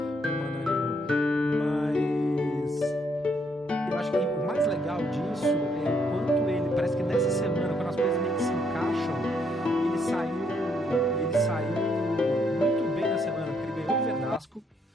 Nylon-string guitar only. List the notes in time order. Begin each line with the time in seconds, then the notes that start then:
Already playing: A2 G3 C4 E4
0.24 E3
0.67 G3
1.09 D3
1.52 A3
1.95 F#4
2.38 A4
2.81 D5
3.25 A4
3.69 A3 F#5
3.91 D5
4.13 F#4 D5
4.55 G2
4.99 B3
5.43 D4
5.85 B2
6.28 D4
7.12 G3
7.55 B3
7.98 G2
8.39 B3
8.81 E4
9.24 B3
9.65 E4
10.08 B3
10.49 G3
10.91 B3
11.33 A2
11.76 E4
12.19 G4
12.61 E4
13.05 G4
13.46 E4
13.90 C4